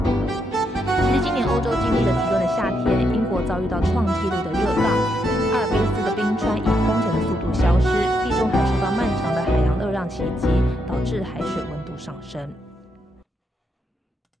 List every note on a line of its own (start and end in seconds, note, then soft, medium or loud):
0.04 0.24 G1 medium
0.04 0.24 G2 medium
0.04 0.24 E3 medium
0.04 0.24 G3 medium
0.04 0.24 B3 medium
0.04 0.24 E4 medium
0.04 0.24 G4 medium
0.27 0.38 G4 medium
0.27 0.39 G4 medium
0.27 0.39 G5 loud
0.52 0.62 A4 medium
0.52 0.64 A4 medium
0.52 0.63 A5 loud
0.74 0.94 G1 medium
0.74 0.94 G2 medium
0.74 0.94 E3 soft
0.74 0.94 G3 soft
0.74 0.94 B3 soft
0.74 0.94 E4 soft
0.74 0.94 G4 soft
0.74 0.94 G4 medium
0.74 0.81 G4 medium
0.74 0.80 G5 medium
0.86 1.19 F#4 medium
0.86 1.20 F#4 medium
0.86 1.19 F#5 loud
0.98 1.18 F#1 loud
0.98 1.18 F#2 medium
0.98 1.18 C#3 medium
0.98 1.18 F#3 medium
0.98 1.18 A#3 medium
0.98 1.18 C#4 medium
0.98 1.18 F#4 medium
1.22 1.44 F4 medium
1.22 1.44 F5 medium
1.45 1.65 C#2 medium
1.45 1.65 C#3 medium
1.45 1.65 F#3 soft
1.45 1.65 A#3 soft
1.45 1.65 C#4 soft
1.45 1.57 C#4 medium
1.45 1.65 F#4 medium
1.45 1.57 C#5 medium
1.69 2.59 E4 medium
1.69 2.60 E4 medium
1.69 2.60 E5 medium
1.74 1.80 G#1 soft
1.80 1.86 A1 medium
1.86 1.92 A#1 medium
1.86 1.91 A#1 medium
1.91 2.12 B1 medium
1.91 2.12 B2 medium
1.91 2.12 E3 medium
1.91 2.12 G3 medium
1.91 2.12 B3 medium
1.91 2.12 E4 medium
1.91 2.12 G4 medium
1.91 2.13 G4 medium
2.17 2.27 F#5 loud
2.27 2.61 E5 medium
2.62 2.83 B1 soft
2.62 2.83 B1 medium
2.62 2.83 B2 medium
2.62 2.83 E3 soft
2.62 2.83 G3 soft
2.62 2.83 B3 soft
2.62 2.83 E4 soft
2.62 2.83 G4 soft
2.62 2.83 G4 medium
2.62 2.85 D#5 medium
2.85 3.06 B1 medium
2.85 3.07 B1 medium
2.85 3.06 B2 medium
2.85 3.06 D#3 medium
2.85 3.06 F#3 medium
2.85 3.06 B3 medium
2.85 3.07 B3 medium
2.85 3.07 D#4 medium
2.85 3.06 F#4 medium
2.85 3.07 F#4 medium
2.85 2.93 B4 medium
3.10 3.68 B4 medium
3.34 3.54 F#1 medium
3.34 3.55 F#1 medium
3.34 3.54 F#2 medium
3.34 3.54 D#3 soft
3.34 3.54 F#3 soft
3.34 3.54 B3 soft
3.34 3.54 D#4 soft
3.34 3.55 F#4 soft
3.34 3.55 F#4 medium
3.64 3.70 C#2 soft
3.64 3.69 C#2 soft
3.68 3.76 D2 medium
3.68 3.90 A4 medium
3.76 3.82 D#2 medium
3.76 3.81 D#2 medium
3.81 4.02 E2 medium
3.81 4.02 E3 medium
3.81 4.02 G3 medium
3.81 4.02 B3 soft
3.81 4.02 E4 medium
3.81 4.02 F#4 medium
4.07 4.29 E4 medium
4.07 4.29 E5 medium
4.30 4.41 F#4 medium
4.30 4.42 F#4 medium
4.30 4.41 F#5 medium
4.52 4.73 B1 soft
4.52 4.73 B1 medium
4.52 4.73 B2 soft
4.52 4.73 E3 soft
4.52 4.73 G3 soft
4.52 4.73 B3 soft
4.52 4.73 E4 soft
4.52 4.73 F#4 soft
4.52 4.73 F#4 medium
4.52 4.65 G4 medium
4.52 4.66 G4 medium
4.52 4.65 G5 medium
4.65 4.77 A4 medium
4.65 4.76 A5 medium
4.76 4.97 A1 medium
4.76 4.97 A2 medium
4.76 4.97 E3 medium
4.76 4.97 A3 medium
4.76 4.97 C4 medium
4.76 4.97 E4 medium
4.76 4.97 A4 medium
4.76 5.21 B4 medium
4.76 5.23 B4 medium
4.76 5.21 B5 medium
5.23 5.44 E1 medium
5.23 5.44 E2 medium
5.23 5.44 E3 soft
5.23 5.44 A3 soft
5.23 5.44 A3 medium
5.23 5.44 C4 soft
5.23 5.44 E4 medium
5.23 5.44 A4 medium
5.23 5.68 A4 medium
5.23 5.69 A4 medium
5.23 5.73 A5 loud
5.70 5.91 G1 medium
5.70 5.92 G1 medium
5.70 5.91 G2 medium
5.70 5.91 E3 medium
5.70 5.91 G3 medium
5.70 5.91 B3 medium
5.70 5.91 E4 medium
5.70 5.83 F#4 medium
5.70 5.91 G4 medium
5.70 5.82 F#5 medium
5.82 5.88 E4 medium
5.82 5.90 E4 medium
5.82 5.88 E5 medium
5.94 6.05 F#4 medium
5.94 6.07 F#4 medium
5.94 6.07 F#5 medium
6.05 6.12 G4 medium
6.05 6.13 G4 medium
6.05 6.11 G5 medium
6.17 6.28 F#4 medium
6.17 6.30 F#4 medium
6.17 6.28 F#5 medium
6.41 6.62 G1 medium
6.41 6.62 G2 medium
6.41 6.62 E3 soft
6.41 6.62 G3 soft
6.41 6.62 G3 medium
6.41 6.62 B3 soft
6.41 6.52 D#4 medium
6.41 6.53 D#4 medium
6.41 6.62 E4 soft
6.41 6.62 G4 soft
6.41 6.52 D#5 medium
6.66 6.85 A1 loud
6.66 6.85 A2 loud
6.66 6.85 E3 medium
6.66 6.85 A3 medium
6.66 6.85 C#4 medium
6.66 7.32 E4 medium
6.66 6.86 E4 medium
6.66 7.33 E4 medium
6.66 6.86 A4 medium
6.66 7.32 E5 medium
7.13 7.32 E1 medium
7.13 7.32 E2 medium
7.13 7.32 E3 medium
7.13 7.32 A3 soft
7.13 7.32 A3 medium
7.13 7.32 C#4 soft
7.13 7.32 E4 medium
7.13 7.33 A4 medium
7.42 7.48 G#1 soft
7.42 7.48 G#1 medium
7.47 7.53 A1 medium
7.53 7.59 A#1 medium
7.58 7.78 B1 medium
7.58 7.79 B1 loud
7.58 7.79 B2 medium
7.58 7.78 D#3 medium
7.58 7.79 F#3 medium
7.58 7.78 B3 medium
7.58 7.79 B3 medium
7.58 7.79 D#4 medium
7.58 7.79 F#4 medium
7.83 8.26 F#4 medium
7.83 8.28 F#4 medium
7.83 8.27 F#5 loud
8.29 8.49 F#1 medium
8.29 8.50 F#1 medium
8.29 8.49 F#2 medium
8.29 8.49 D#3 soft
8.29 8.49 F#3 soft
8.29 8.49 B3 soft
8.29 8.50 B3 soft
8.29 8.50 D#4 medium
8.29 8.50 F#4 medium
8.29 8.41 A4 medium
8.29 8.41 A5 loud
8.53 8.73 C2 medium
8.53 8.73 C2 loud
8.53 8.73 C3 medium
8.53 8.73 E3 medium
8.53 8.73 G3 medium
8.53 8.73 C4 medium
8.53 8.73 E4 medium
8.53 9.44 G4 medium
8.53 8.73 G4 medium
8.53 9.44 G4 medium
8.53 9.44 G5 medium
9.00 9.20 G1 medium
9.00 9.21 G1 medium
9.00 9.20 G2 medium
9.00 9.20 E3 medium
9.00 9.20 G3 soft
9.00 9.20 C4 soft
9.00 9.20 E4 medium
9.00 9.21 G4 medium
9.00 9.22 D#5 medium
9.24 9.46 E5 medium
9.47 9.68 B1 medium
9.47 9.68 B2 medium
9.47 9.67 D#3 medium
9.47 9.67 F#3 medium
9.47 9.68 F#3 medium
9.47 9.68 B3 medium
9.47 9.68 D#4 medium
9.47 9.68 F#4 medium
9.47 10.21 D#5 medium
10.19 10.39 F#1 medium
10.19 10.39 F#2 medium
10.19 10.39 D#3 soft
10.19 10.39 F#3 soft
10.19 10.39 B3 soft
10.19 10.39 D#4 soft
10.19 10.39 F#4 soft
10.19 11.12 B4 medium
10.43 10.63 B1 medium
10.43 10.64 B1 medium
10.43 10.63 B2 medium
10.43 10.63 D#3 medium
10.43 10.63 F#3 medium
10.43 10.63 B3 medium
10.43 10.63 D#4 medium
10.43 10.63 F#4 medium
10.91 11.12 B1 medium
10.91 11.12 B2 soft
10.91 11.11 D#3 soft
10.91 11.11 A3 soft
10.91 11.12 A3 soft
10.91 11.12 B3 soft
10.91 11.12 D#4 soft
10.91 11.12 F#4 medium
11.39 11.59 E2 soft
11.39 11.60 E2 soft
11.39 11.59 G3 soft
11.39 11.60 G3 soft
11.39 11.59 E4 soft
11.39 11.60 E4 soft
11.39 11.62 E4 medium
11.39 11.59 F#4 soft
11.39 11.60 F#4 medium
11.39 11.62 B4 medium
11.39 11.62 E5 medium